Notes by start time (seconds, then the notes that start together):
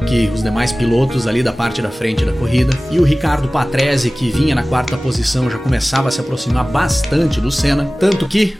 Already playing: A#2 G#3 D#4
0.01 G#1 A#3 D#4 G#4 A#4 D#5
0.42 F#5
0.55 A#3 D#4 G#4 C#5 G#5
1.09 A#3 D#4 G#4 A#4
1.63 A#3 D#4 G#4 A#4
1.91 A#4
2.17 D#2 D#3 C#4 D#4 F#4 A#4, kick
2.45 C#5
2.58 kick
2.71 C#4 D#4 F#4 G#4 D#5, finger snap
2.99 C#5, kick
3.25 C#4 D#4 F#4 A#4 C#5, kick
3.53 A#4
3.79 C#4 D#4 F#4 G#4 C#5, finger snap
3.93 B4
4.34 D#2 C#4 D#4 F#4 A#4
4.61 A#4
4.88 C#4 D#4 F#4 A#4, finger snap
5.15 kick
5.42 C#4 D#4 F#4 A#4
5.69 kick
5.96 C#4 D#4 F#4 A#4, finger snap
6.36 C#5
6.50 G#1 G#3 A#3 D#4 G#4 A#4 D#5, kick
6.77 C#5
6.91 kick
7.04 A#3 D#4 G#4 A#4 D#5, finger snap
7.31 kick
7.58 A#3 D#4 G#4 C#5 D#5, kick
7.99 A#4
8.12 A#3 D#4 G#4 C#5, finger snap